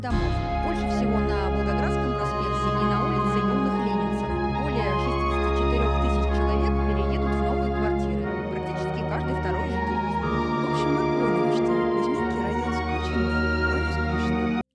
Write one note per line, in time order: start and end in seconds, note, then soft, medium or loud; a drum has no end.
0.00 0.14 G#2 medium
0.00 0.14 C4 soft
0.00 0.87 G#4 soft
0.00 0.14 C5 soft
0.00 0.15 D#5 soft
0.00 1.14 G#5 soft
0.00 0.14 D#6 medium
0.09 2.16 C#2 medium
0.09 2.24 C#3 medium
0.09 2.16 F3 medium
0.09 4.24 G#3 medium
0.09 1.10 G#3 medium
0.09 2.16 C#4 medium
0.09 2.16 F4 medium
0.09 0.28 F4 medium
0.09 0.26 G#4 medium
0.09 1.11 G#4 medium
0.09 4.24 G#4 loud
0.09 0.73 F5 loud
0.09 1.16 F5 loud
0.09 1.11 G#5 loud
0.09 concert bass drum medium
0.09 crash medium
0.36 2.46 G#3 medium
0.62 0.79 F4 medium
0.62 0.78 G#4 medium
0.62 1.92 C#5 medium
0.78 0.87 F#5 loud
0.86 1.65 G#4 medium
0.86 0.96 F5 medium
0.96 1.05 D#5 loud
1.04 1.14 F5 medium
1.13 2.18 G#3 medium
1.13 1.32 F4 medium
1.13 2.18 G#4 medium
1.13 1.30 G#4 medium
1.13 2.20 F5 medium
1.13 2.19 G#5 loud
1.13 5.05 G#5 medium
1.40 2.24 C#6 medium
1.66 1.83 F4 medium
1.66 1.82 G#4 medium
1.66 2.98 G#4 medium
1.93 2.24 C#5 medium
2.19 4.24 C2 medium
2.19 4.24 C2 loud
2.19 4.32 C3 medium
2.19 4.28 D#3 medium
2.19 4.24 G#3 loud
2.19 4.29 C4 medium
2.19 4.28 F#4 loud
2.19 2.37 F#4 medium
2.19 4.29 F#4 loud
2.19 2.35 G#4 medium
2.19 2.74 D#5 medium
2.19 3.52 C6 loud
2.47 4.53 G#3 medium
2.73 2.90 F#4 medium
2.73 2.89 G#4 medium
2.73 4.01 D#5 medium
2.73 3.27 F#5 medium
3.00 3.76 G#4 medium
3.26 3.42 F#4 medium
3.26 3.42 G#4 medium
3.26 5.31 G#5 loud
3.51 3.78 G#5 medium
3.51 3.77 G#5 loud
3.77 3.93 F#4 medium
3.77 5.04 G#4 medium
3.77 3.93 G#4 medium
3.77 4.27 A#5 loud
4.02 4.32 D#5 medium
4.27 8.24 C#2 medium
4.27 8.19 C#3 medium
4.27 8.07 F3 medium
4.27 8.07 G#3 medium
4.27 6.25 G#3 medium
4.27 8.20 C#4 medium
4.27 8.20 F4 medium
4.27 6.28 F4 medium
4.27 4.45 F4 medium
4.27 4.44 G#4 medium
4.27 7.93 G#4 medium
4.27 4.53 G#5 loud
4.31 4.55 G#5 loud
4.53 6.52 G#3 medium
4.53 4.80 A#5 medium
4.53 4.81 A#5 loud
4.79 4.96 F4 medium
4.79 4.95 G#4 medium
4.79 6.03 C#5 medium
4.79 5.07 C6 medium
4.79 5.06 C6 loud
5.05 5.79 G#4 medium
5.05 5.32 C#6 loud
5.05 5.31 C#6 loud
5.30 5.48 F4 medium
5.30 5.46 G#4 medium
5.30 7.25 F5 medium
5.30 6.29 A#5 medium
5.30 6.30 D#6 loud
5.55 7.49 C#6 medium
5.79 5.97 F4 medium
5.79 5.95 G#4 medium
5.79 7.01 G#4 medium
6.04 6.76 C#5 medium
6.28 8.20 G#3 loud
6.28 8.28 C#4 medium
6.28 8.20 F4 loud
6.28 6.46 F4 medium
6.28 6.45 G#4 medium
6.28 6.77 G#5 loud
6.28 7.74 C#6 medium
6.28 7.75 C#6 medium
6.53 8.28 G#3 medium
6.77 6.96 F4 medium
6.77 6.93 G#4 medium
6.77 7.98 C#5 medium
6.77 8.24 F5 loud
7.02 7.74 G#4 medium
7.26 7.44 F4 medium
7.26 7.42 G#4 medium
7.26 8.28 F5 medium
7.50 8.28 C#6 medium
7.74 7.92 F4 medium
7.74 7.90 G#4 medium
7.74 8.28 G#4 medium
7.99 8.28 C#5 medium
8.22 10.18 D#2 medium
8.22 10.25 D#3 medium
8.22 10.22 D#3 medium
8.22 10.18 F#3 loud
8.22 9.22 F#3 medium
8.22 12.13 A#3 medium
8.22 10.05 F#4 medium
8.22 9.22 F#4 medium
8.22 8.41 F#4 medium
8.22 8.39 A#4 medium
8.22 12.14 A#4 loud
8.22 9.22 D#5 medium
8.22 9.25 F#5 loud
8.22 9.20 F#5 loud
8.49 10.25 F#3 medium
8.74 8.91 F#4 medium
8.74 9.97 A#4 medium
8.74 8.90 A#4 medium
8.99 9.72 F#4 medium
9.23 9.72 F#3 medium
9.23 10.20 F#4 medium
9.23 9.42 F#4 medium
9.23 9.40 A#4 medium
9.23 10.26 F#5 medium
9.23 9.73 F#5 medium
9.23 10.22 A#5 loud
9.23 10.20 A#5 loud
9.49 11.44 A#5 medium
9.73 10.21 G#3 medium
9.73 9.90 F#4 medium
9.73 9.90 A#4 medium
9.73 10.22 G#5 loud
10.21 12.14 D2 medium
10.21 12.22 D3 medium
10.21 12.13 F3 medium
10.21 12.18 G#3 medium
10.21 12.14 A#3 loud
10.21 12.14 F4 loud
10.21 12.14 G#4 loud
10.21 10.39 G#4 medium
10.21 10.38 A#4 medium
10.21 10.69 A#5 loud
10.21 11.67 D6 loud
10.21 11.69 D6 loud
10.46 12.21 G#3 medium
10.70 10.87 G#4 medium
10.70 10.86 A#4 medium
10.70 11.92 A#4 medium
10.70 12.18 F5 medium
10.96 11.68 G#4 medium
11.18 11.34 G#4 medium
11.18 11.35 A#4 medium
11.45 13.13 A#5 medium
11.68 11.84 G#4 medium
11.68 12.22 G#4 medium
11.68 11.85 A#4 medium
11.68 12.18 C6 loud
11.68 12.17 C6 loud
11.94 14.61 A#4 medium
12.17 14.61 D#2 medium
12.17 14.61 D#3 medium
12.17 14.61 F#3 medium
12.17 14.07 A#3 loud
12.17 14.61 A#3 medium
12.17 12.33 F#4 medium
12.17 14.07 F#4 medium
12.17 14.61 F#4 medium
12.17 12.34 A#4 medium
12.17 14.61 A#4 loud
12.17 13.15 F#5 loud
12.17 12.67 A#5 loud
12.17 12.65 A#5 loud
12.42 14.34 D#4 medium
12.65 12.81 F#4 medium
12.65 13.86 F#4 medium
12.65 12.83 A#4 medium
12.65 12.90 C#6 loud
12.65 12.88 C#6 loud
12.89 13.14 D#6 loud
13.12 13.31 F#4 medium
13.12 13.30 A#4 medium
13.12 13.64 D#5 medium
13.12 14.13 F6 loud
13.12 14.12 F6 loud
13.63 13.80 F#4 medium
13.63 13.79 A#4 medium
13.63 14.61 D#5 medium
13.63 14.12 F5 medium
14.11 14.61 F#3 medium
14.11 14.61 A#3 loud
14.11 14.61 F#4 loud
14.11 14.28 F#4 medium
14.11 14.27 A#4 medium
14.11 14.61 F#5 loud
14.11 14.61 D#6 loud
14.36 14.61 D#4 medium